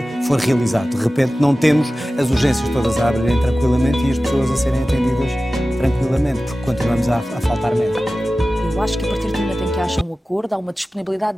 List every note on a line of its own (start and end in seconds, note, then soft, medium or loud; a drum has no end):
0.00 0.71 F#4 medium
0.00 0.10 B4 medium
0.09 0.27 F#3 soft
0.09 0.27 B3 medium
0.09 0.26 D#4 medium
0.09 0.25 B4 medium
0.26 0.41 F#3 soft
0.26 0.42 B3 soft
0.26 0.42 D#4 soft
0.26 0.41 B4 soft
0.41 0.73 B2 medium
0.41 0.73 D#3 medium
0.41 0.72 F#3 medium
0.41 0.73 B3 medium
0.41 0.74 D#4 medium
0.41 0.74 B4 medium
0.73 1.23 F#3 medium
0.73 1.23 B3 medium
0.73 1.23 D#4 medium
0.73 1.22 B4 medium
1.23 1.56 F#3 soft
1.23 1.55 B3 soft
1.23 1.54 D#4 medium
1.23 1.53 B4 medium
1.54 1.69 F#3 soft
1.54 1.69 B3 soft
1.54 1.69 D#4 soft
1.54 1.69 B4 soft
1.69 2.01 B2 medium
1.69 2.01 D#3 medium
1.69 1.98 F#3 medium
1.69 1.99 B3 medium
1.69 2.00 D#4 medium
1.69 2.01 B4 medium
1.99 2.18 F#3 medium
1.99 2.18 B3 medium
1.99 2.17 D#4 medium
1.99 2.16 B4 medium
2.17 2.32 F#3 soft
2.17 2.32 B3 soft
2.17 2.33 D#4 soft
2.17 2.32 B4 soft
2.31 3.25 C#2 medium
2.31 2.64 C#3 medium
2.31 2.62 G#3 medium
2.31 2.63 B3 medium
2.31 2.64 E4 medium
2.31 2.65 B4 medium
2.31 kick loud
2.31 crash medium
2.31 shaker medium
2.37 2.84 G#4 medium
2.50 shaker soft
2.63 2.96 G#3 medium
2.63 2.96 B3 medium
2.63 2.96 E4 medium
2.63 2.97 B4 medium
2.82 3.30 C#5 loud
2.82 shaker soft
2.96 3.14 C#3 medium
2.96 3.14 G#3 medium
2.96 3.14 B3 medium
2.96 3.14 E4 medium
2.96 3.12 B4 medium
2.96 cross-stick loud
2.96 shaker medium
3.13 3.28 B3 soft
3.13 3.29 E4 soft
3.13 3.28 B4 soft
3.13 shaker soft
3.28 4.52 C#2 medium
3.28 3.78 G#3 medium
3.28 3.79 B3 medium
3.28 3.78 E4 medium
3.28 3.89 B4 medium
3.28 3.76 B4 medium
3.28 kick medium
3.28 shaker soft
3.46 shaker soft
3.60 shaker medium
3.77 3.92 B3 soft
3.77 3.93 E4 soft
3.77 3.92 B4 medium
3.77 shaker soft
3.92 4.24 G#3 medium
3.92 4.24 B3 medium
3.92 4.25 E4 medium
3.92 4.23 B4 medium
3.92 4.25 B4 medium
4.09 cross-stick soft
4.09 shaker soft
4.24 4.56 C#3 medium
4.24 4.55 G#3 medium
4.24 4.56 B3 medium
4.24 4.57 E4 medium
4.24 4.57 B4 medium
4.24 4.89 C#5 medium
4.24 cross-stick medium
4.24 shaker medium
4.42 shaker soft
4.55 4.86 B1 medium
4.55 4.73 F#3 medium
4.55 4.74 C#4 medium
4.55 4.73 D#4 medium
4.55 4.72 B4 medium
4.55 shaker soft
4.73 4.88 F#3 soft
4.73 4.88 C#4 soft
4.73 4.88 D#4 soft
4.73 4.88 B4 medium
4.73 shaker medium
4.73 shaker soft
4.88 5.80 B1 medium
4.88 5.20 B2 medium
4.88 5.20 D#3 medium
4.88 5.19 F#3 medium
4.88 5.19 C#4 medium
4.88 5.21 D#4 medium
4.88 5.22 B4 medium
4.88 5.21 B4 medium
4.88 kick loud
4.88 shaker medium
5.07 shaker soft
5.07 shaker medium
5.20 5.52 F#3 medium
5.20 5.52 C#4 medium
5.20 5.53 D#4 medium
5.20 6.44 F#4 medium
5.20 5.53 B4 medium
5.38 shaker soft
5.39 shaker soft
5.52 5.70 B2 medium
5.52 5.70 D#3 medium
5.52 5.70 F#3 medium
5.52 5.70 C#4 medium
5.52 5.70 D#4 medium
5.52 5.69 B4 medium
5.52 cross-stick loud
5.52 shaker medium
5.70 5.83 F#3 soft
5.70 5.84 C#4 soft
5.70 5.85 D#4 soft
5.70 5.84 B4 soft
5.70 shaker soft
5.84 7.08 B1 medium
5.84 6.33 F#3 medium
5.84 6.34 C#4 medium
5.84 6.33 D#4 medium
5.84 6.32 B4 medium
5.84 kick medium
5.84 shaker soft
6.02 shaker soft
6.16 kick medium
6.16 shaker medium
6.34 6.46 F#3 medium
6.34 6.47 C#4 medium
6.34 6.48 D#4 medium
6.34 6.48 B4 medium
6.34 shaker soft
6.48 6.79 F#3 medium
6.48 6.80 C#4 medium
6.48 6.80 D#4 medium
6.48 6.80 B4 medium
6.48 shaker medium
6.65 cross-stick soft
6.65 shaker soft
6.80 7.12 B2 medium
6.80 7.12 D#3 medium
6.80 7.10 F#3 medium
6.80 7.11 C#4 medium
6.80 7.12 D#4 medium
6.80 7.12 B4 medium
6.80 cross-stick loud
6.80 shaker medium
6.96 shaker soft
6.96 shaker medium
7.11 7.29 F#3 medium
7.11 7.29 C#4 medium
7.11 7.28 D#4 medium
7.11 7.28 B4 medium
7.11 shaker soft
7.29 7.43 F#3 soft
7.29 7.42 C#4 soft
7.29 7.44 D#4 medium
7.29 7.43 B4 soft
7.29 shaker medium
7.29 shaker soft
7.43 8.35 A1 medium
7.43 7.73 A3 medium
7.43 7.74 C#4 medium
7.43 7.75 E4 medium
7.43 7.95 A4 medium
7.43 7.76 B4 medium
7.43 kick loud
7.43 shaker medium
7.61 shaker medium
7.61 shaker soft
7.74 8.05 A3 medium
7.74 8.06 C#4 medium
7.74 8.06 E4 medium
7.74 8.07 B4 medium
7.74 shaker soft
7.93 8.40 C#5 loud
7.93 shaker soft
8.07 8.24 A3 medium
8.07 8.25 C#4 medium
8.07 8.25 E4 medium
8.07 8.23 B4 medium
8.07 cross-stick loud
8.07 shaker medium
8.25 8.38 C#4 soft
8.25 8.39 E4 soft
8.25 8.39 B4 soft
8.25 shaker medium
8.39 9.67 A1 medium
8.39 8.88 A3 medium
8.39 8.89 C#4 medium
8.39 8.89 E4 medium
8.39 8.99 B4 loud
8.39 8.87 B4 medium
8.39 kick medium
8.39 shaker medium
8.56 shaker soft
8.70 shaker medium
8.88 9.02 C#4 soft
8.88 9.03 E4 soft
8.88 9.03 B4 medium
8.88 shaker soft
9.02 9.33 A3 medium
9.02 9.34 C#4 medium
9.02 9.34 E4 medium
9.02 9.35 B4 medium
9.02 shaker medium
9.19 cross-stick soft
9.19 shaker soft
9.34 9.64 A3 medium
9.34 9.66 C#4 medium
9.34 9.67 E4 medium
9.34 9.98 A4 medium
9.34 9.67 B4 medium
9.34 cross-stick loud
9.34 shaker medium
9.51 shaker medium
9.65 9.96 D#2 medium
9.65 9.84 A3 medium
9.65 9.84 C#4 soft
9.65 9.84 E4 medium
9.65 9.82 B4 medium
9.65 shaker soft
9.65 shaker medium
9.83 9.98 C#4 soft
9.83 9.99 E4 soft
9.83 9.98 B4 medium
9.83 shaker soft
9.83 shaker medium
9.97 10.01 G#1 loud
9.97 10.01 G#2 medium
9.97 10.01 E3 medium
9.97 10.01 G#3 medium
9.97 kick loud
9.97 shaker soft
9.97 shaker medium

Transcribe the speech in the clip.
for realizado? De repente não temos as urgências todas a abrirem tranquilamente e as pessoas a serem atendidas tranquilamente, porque continuamos a, a faltar médicos. Eu acho que a partir do momento em que haja um acordo, há uma disponibilidade